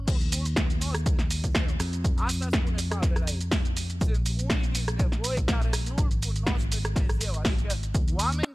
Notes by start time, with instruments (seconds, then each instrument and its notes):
0.08 fingered electric bass D#2, kick, closed hi-hat, crash, shaker
0.21 closed hi-hat, shaker
0.32 open hi-hat, shaker
0.45 closed hi-hat, shaker
0.56 kick, snare, closed hi-hat, shaker
0.70 closed hi-hat, shaker
0.81 open hi-hat, shaker
0.95 cross-stick, closed hi-hat, shaker
1.06 kick, closed hi-hat, shaker
1.19 snare, closed hi-hat, shaker
1.31 open hi-hat, shaker
1.44 kick, closed hi-hat, shaker
1.55 kick, snare, closed hi-hat, shaker
1.69 closed hi-hat, shaker
1.80 fingered electric bass F2, cross-stick, open hi-hat, shaker
1.93 closed hi-hat, shaker
2.04 kick, closed hi-hat, shaker
2.18 closed hi-hat, shaker
2.29 open hi-hat, shaker
2.42 closed hi-hat, shaker
2.53 kick, snare, closed hi-hat, shaker
2.67 closed hi-hat, shaker
2.78 open hi-hat, shaker
2.91 cross-stick, closed hi-hat, shaker
3.02 kick, snare, closed hi-hat, shaker
3.16 cross-stick, closed hi-hat, shaker
3.27 open hi-hat, shaker
3.41 closed hi-hat, shaker
3.51 kick, snare, open hi-hat, shaker
3.65 closed hi-hat, shaker
3.77 open hi-hat, shaker
3.90 closed hi-hat, shaker
4.01 fingered electric bass A#1, kick, closed hi-hat, shaker
4.14 closed hi-hat, shaker
4.26 open hi-hat, shaker
4.39 closed hi-hat, shaker
4.50 kick, snare, closed hi-hat, shaker
4.63 closed hi-hat, shaker
4.75 open hi-hat, shaker
4.88 cross-stick, closed hi-hat, shaker
4.99 kick, closed hi-hat, shaker
5.12 snare, closed hi-hat, shaker
5.24 open hi-hat, shaker
5.37 kick, closed hi-hat, shaker
5.48 kick, snare, closed hi-hat, shaker
5.62 closed hi-hat, shaker
5.73 cross-stick, open hi-hat, shaker
5.86 closed hi-hat, shaker
5.98 fingered electric bass G#1, kick, closed hi-hat, shaker
6.11 closed hi-hat, shaker
6.22 open hi-hat, shaker
6.36 closed hi-hat, shaker
6.47 kick, snare, closed hi-hat, shaker
6.60 closed hi-hat, shaker
6.72 open hi-hat, shaker
6.85 cross-stick, closed hi-hat, shaker
6.96 kick, snare, closed hi-hat, shaker
7.09 cross-stick, closed hi-hat, shaker
7.21 open hi-hat, shaker
7.34 closed hi-hat, shaker
7.45 kick, snare, open hi-hat, shaker
7.58 closed hi-hat, shaker
7.70 open hi-hat, shaker
7.83 closed hi-hat, shaker
7.94 fingered electric bass D#2, kick, closed hi-hat, shaker
8.08 closed hi-hat, shaker
8.19 open hi-hat, shaker
8.32 closed hi-hat, shaker